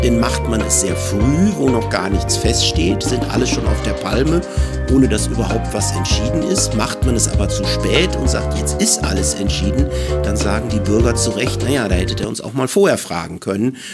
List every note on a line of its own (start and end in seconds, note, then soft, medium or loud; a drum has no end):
0.00 0.23 C2 medium
0.00 0.13 A3 medium
0.00 0.14 C4 medium
0.00 0.13 F#4 medium
0.00 0.42 F#4 medium
0.00 0.18 A4 medium
0.00 0.11 C5 medium
0.00 0.44 C5 medium
0.00 0.28 D5 medium
0.00 0.45 E5 loud
0.00 1.23 A5 medium
0.12 0.58 C4 soft
0.12 0.58 F#4 soft
0.12 0.59 C5 medium
0.27 0.77 D2 medium
0.27 0.44 A#4 medium
0.27 closed hi-hat soft
0.42 0.94 F#4 medium
0.42 0.95 A4 medium
0.42 0.95 C5 medium
0.42 0.96 E5 medium
0.58 0.90 D3 medium
0.58 0.89 A3 medium
0.58 0.89 C4 medium
0.58 0.90 F#4 medium
0.58 0.91 C5 medium
0.58 0.75 C5 medium
0.58 cross-stick medium
0.58 closed hi-hat medium
0.88 1.14 F#1 medium
0.88 1.05 A3 medium
0.88 1.06 C4 medium
0.88 1.04 D5 medium
0.88 closed hi-hat soft
0.92 1.06 F#4 medium
0.92 1.04 C5 medium
1.05 1.21 C4 soft
1.05 1.22 F#4 medium
1.05 1.21 C5 medium
1.19 1.45 G1 medium
1.19 1.36 G2 medium
1.19 1.36 D3 medium
1.19 1.37 F3 medium
1.19 1.37 A#3 medium
1.19 1.36 D4 medium
1.19 1.81 G4 medium
1.19 1.82 A#4 medium
1.19 1.34 A#4 medium
1.19 1.35 C5 medium
1.19 1.83 D5 medium
1.19 1.83 F5 medium
1.19 kick loud
1.19 closed hi-hat medium
1.35 1.68 F3 soft
1.35 1.67 A#3 soft
1.35 1.66 D4 soft
1.35 1.64 A#4 soft
1.52 closed hi-hat soft
1.65 1.91 G1 medium
1.65 1.82 F3 soft
1.65 1.82 A#3 soft
1.65 1.82 D4 medium
1.65 1.82 A#4 medium
1.65 cross-stick medium
1.81 2.13 G2 medium
1.81 2.13 D3 medium
1.81 2.11 F3 medium
1.81 2.12 A#3 medium
1.81 2.14 D4 medium
1.81 2.14 A#4 medium
1.81 closed hi-hat medium
1.98 2.13 G4 medium
2.11 2.37 G1 medium
2.11 2.58 F3 medium
2.11 2.59 A#3 medium
2.11 2.60 D4 medium
2.11 2.63 G4 medium
2.11 2.63 A#4 medium
2.11 2.64 D5 medium
2.11 2.64 F5 medium
2.11 kick medium
2.11 closed hi-hat soft
2.15 2.58 A#4 medium
2.28 2.71 F4 medium
2.44 2.69 G1 medium
2.44 kick medium
2.44 closed hi-hat medium
2.59 3.04 F3 soft
2.59 3.04 A#3 soft
2.59 3.05 D4 soft
2.59 3.05 A#4 soft
2.74 2.99 G1 medium
2.74 kick medium
2.74 closed hi-hat soft
2.89 3.40 G4 medium
2.89 3.40 A#4 medium
2.89 3.41 D5 medium
2.89 3.41 F5 medium
3.04 3.29 G#1 medium
3.04 3.35 G2 medium
3.04 3.35 D3 medium
3.04 3.33 F3 medium
3.04 3.35 A#3 medium
3.04 3.36 D4 medium
3.04 3.36 A#4 medium
3.04 snare soft
3.21 snare medium
3.34 3.59 A#1 medium
3.34 3.50 F3 medium
3.34 3.51 A#3 soft
3.34 3.51 D4 medium
3.34 snare medium
3.39 3.49 A#4 medium
3.50 3.66 F3 soft
3.50 3.66 A#3 medium
3.50 3.67 D4 soft
3.50 3.66 A#4 medium
3.50 snare medium
3.65 3.90 C2 medium
3.65 4.25 C3 medium
3.65 4.27 G3 medium
3.65 4.27 C4 medium
3.65 4.47 D#4 medium
3.65 4.28 D#4 loud
3.65 4.48 G4 medium
3.65 4.28 G4 loud
3.65 4.48 C5 medium
3.65 4.28 D5 medium
3.65 4.49 D5 medium
3.65 kick loud
3.65 crash medium
3.81 shaker medium
3.97 closed hi-hat medium
3.97 shaker soft
4.11 4.36 C2 medium
4.11 cross-stick medium
4.11 shaker medium
4.27 4.58 C3 medium
4.27 4.58 G3 medium
4.27 4.55 C4 medium
4.27 4.57 D#4 medium
4.27 4.58 G4 medium
4.27 4.59 D5 medium
4.27 closed hi-hat medium
4.27 shaker medium
4.42 shaker medium
4.57 4.82 C2 loud
4.57 4.73 C4 medium
4.57 4.73 D#4 medium
4.57 4.72 G4 medium
4.57 4.70 D5 medium
4.57 kick medium
4.57 closed hi-hat soft
4.57 shaker medium
4.72 5.05 C4 soft
4.72 5.04 D#4 soft
4.72 5.03 G4 soft
4.72 5.02 D5 medium
4.72 shaker medium
4.88 5.13 D2 medium
4.88 kick medium
4.88 closed hi-hat medium
4.88 shaker medium
5.03 5.17 C4 soft
5.03 5.19 D#4 soft
5.03 5.19 G4 medium
5.03 5.19 D5 medium
5.03 shaker medium
5.18 5.68 A#1 medium
5.18 5.49 C4 medium
5.18 5.50 D#4 medium
5.18 5.50 G4 medium
5.18 5.51 D5 medium
5.18 closed hi-hat soft
5.18 shaker soft
5.34 5.49 G5 medium
5.34 shaker medium
5.49 5.80 C3 medium
5.49 5.81 G3 medium
5.49 5.79 C4 medium
5.49 5.80 D#4 medium
5.49 5.81 G4 medium
5.49 5.82 D5 medium
5.49 5.64 F5 medium
5.49 cross-stick medium
5.49 closed hi-hat medium
5.49 shaker medium
5.65 5.79 G5 medium
5.65 shaker soft
5.79 6.04 G1 medium
5.79 5.95 C4 medium
5.79 5.96 D#4 medium
5.79 5.96 G4 medium
5.79 5.95 A#5 medium
5.79 closed hi-hat medium
5.79 shaker soft
5.84 5.94 D5 medium
5.95 6.11 D#4 soft
5.95 6.12 G4 medium
5.95 6.11 D5 medium
5.95 6.24 C6 medium
5.95 shaker soft
6.00 6.10 C4 soft
6.10 6.35 G#1 loud
6.10 6.70 G#3 medium
6.10 6.72 C4 medium
6.10 6.92 D#4 medium
6.10 6.72 D#4 medium
6.10 6.92 G#4 medium
6.10 6.72 G#4 medium
6.10 6.93 C5 medium
6.10 6.74 C5 medium
6.10 6.93 D#5 medium
6.10 kick loud
6.10 closed hi-hat medium
6.10 shaker medium
6.26 shaker medium
6.42 closed hi-hat medium
6.42 shaker soft
6.56 6.81 G#1 medium
6.56 cross-stick medium
6.56 shaker medium
6.71 7.02 G#3 medium
6.71 7.01 C4 medium
6.71 7.02 D#4 medium
6.71 7.03 G#4 medium
6.71 7.04 C5 medium
6.71 closed hi-hat medium
6.71 shaker medium
6.87 shaker medium
7.02 7.27 G#1 loud
7.02 7.18 C4 medium
7.02 7.18 D#4 medium
7.02 7.19 G#4 medium
7.02 7.17 C5 medium
7.02 kick medium
7.02 closed hi-hat soft
7.02 shaker soft
7.18 7.50 G#4 soft
7.18 7.47 C5 medium
7.18 shaker medium
7.22 7.51 D#4 soft
7.33 7.58 G#1 medium
7.33 kick medium
7.33 closed hi-hat medium
7.33 shaker medium
7.49 7.64 D#4 soft
7.49 7.65 G#4 medium
7.49 7.64 C5 medium
7.49 shaker medium
7.63 7.95 A#1 medium
7.63 7.94 C4 medium
7.63 8.25 D#4 medium
7.63 7.94 D#4 medium
7.63 8.25 G#4 medium
7.63 7.95 G#4 medium
7.63 8.24 C5 medium
7.63 8.26 D#5 medium
7.63 7.92 C6 medium
7.63 closed hi-hat medium
7.63 shaker medium
7.68 7.95 C5 medium
7.80 shaker medium
7.94 8.19 C2 medium
7.94 8.25 G#3 medium
7.94 8.23 C4 medium
7.94 8.25 D#4 medium
7.94 8.26 G#4 loud
7.94 8.26 C5 medium
7.94 8.23 G#5 medium
7.94 cross-stick loud
7.94 closed hi-hat medium
7.94 shaker medium
8.09 shaker soft
8.24 8.74 D2 medium
8.24 8.40 A3 medium
8.24 8.40 D4 medium
8.24 9.22 F#4 medium
8.24 8.40 F#4 medium
8.24 9.23 A4 medium
8.24 9.23 C5 medium
8.24 8.38 C5 medium
8.24 9.24 E5 medium
8.24 8.53 F#5 medium
8.24 kick medium
8.24 closed hi-hat soft
8.24 shaker soft
8.39 8.54 A3 soft
8.39 8.55 D4 medium
8.39 8.55 F#4 medium
8.39 8.55 C5 medium
8.39 shaker medium
8.54 9.15 D3 medium
8.54 9.15 F#3 medium
8.54 9.15 A3 loud
8.54 9.17 D4 loud
8.54 9.16 F#4 medium
8.54 9.17 C5 loud
8.54 closed hi-hat medium
8.54 shaker medium
8.71 shaker medium
8.87 closed hi-hat medium
8.87 shaker medium
9.01 9.26 D2 medium
9.01 cross-stick loud
9.01 shaker medium
9.15 9.47 D3 medium
9.15 9.47 F#3 medium
9.15 9.45 A3 medium
9.15 9.46 D4 medium
9.15 9.48 F#4 medium
9.15 9.48 C5 medium
9.15 closed hi-hat medium
9.15 shaker medium
9.32 shaker medium
9.46 9.71 D2 medium
9.46 9.62 A3 medium
9.46 9.63 D4 medium
9.46 9.62 F#4 medium
9.46 9.60 C5 medium
9.46 kick medium
9.46 closed hi-hat medium
9.46 shaker soft
9.62 9.94 A3 soft
9.62 9.92 D4 medium
9.62 9.91 F#4 medium
9.62 9.90 C5 medium
9.62 shaker medium
9.78 10.03 C2 medium
9.78 kick medium
9.78 closed hi-hat medium
9.78 shaker medium
9.91 10.05 A3 medium
9.91 10.06 D4 soft
9.91 10.07 F#4 medium
9.91 10.07 C5 medium
9.91 shaker medium
10.06 10.57 D2 medium
10.06 10.38 A3 medium
10.06 10.38 D4 medium
10.06 10.69 F#4 medium
10.06 10.38 F#4 medium
10.06 10.70 A4 medium
10.06 10.39 C5 medium
10.06 10.70 C5 medium
10.06 10.70 E5 medium
10.06 closed hi-hat soft
10.06 shaker medium
10.25 shaker medium
10.38 10.69 D3 medium
10.38 10.69 F#3 medium
10.38 10.67 A3 medium
10.38 10.67 D4 medium
10.38 10.69 F#4 medium
10.38 10.70 C5 medium
10.38 cross-stick loud
10.38 closed hi-hat medium
10.38 shaker medium
10.55 shaker soft
10.68 10.93 F#1 medium
10.68 10.84 A3 medium
10.68 10.84 D4 medium
10.68 10.83 F#4 medium
10.68 10.82 C5 medium
10.68 closed hi-hat soft
10.68 shaker soft
10.83 10.99 A3 soft
10.83 10.99 D4 soft
10.83 11.00 F#4 soft
10.83 10.99 C5 soft
10.83 shaker soft
10.98 11.25 G1 loud
10.98 11.60 G3 medium
10.98 11.60 A#3 loud
10.98 11.81 F4 medium
10.98 11.60 F4 medium
10.98 11.82 G4 medium
10.98 11.62 G4 medium
10.98 11.82 A#4 medium
10.98 11.62 D5 medium
10.98 11.82 D5 medium
10.98 kick loud
10.98 closed hi-hat medium
10.98 shaker medium
11.15 shaker medium
11.31 closed hi-hat soft
11.31 shaker medium
11.46 11.70 G1 loud
11.46 cross-stick loud
11.46 shaker medium
11.60 11.91 G3 medium
11.60 11.90 A#3 medium
11.60 11.91 F4 medium
11.60 11.92 G4 medium
11.60 11.93 D5 medium
11.60 closed hi-hat medium
11.60 shaker medium
11.76 shaker medium
11.91 12.16 G1 medium
11.91 12.07 A#3 medium
11.91 12.07 F4 medium
11.91 12.07 G4 medium
11.91 kick medium
11.91 closed hi-hat soft
11.91 shaker medium
11.95 12.05 D5 medium
12.07 12.25 F4 soft
12.07 12.25 G4 medium
12.07 12.25 D5 medium
12.07 shaker medium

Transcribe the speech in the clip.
Denn macht man es sehr früh, wo noch gar nichts feststeht, sind alle schon auf der Palme, ohne dass überhaupt was entschieden ist. Macht man es aber zu spät und sagt, jetzt ist alles entschieden, dann sagen die Bürger zu Recht, naja, da hätte der uns auch mal vorher fragen können.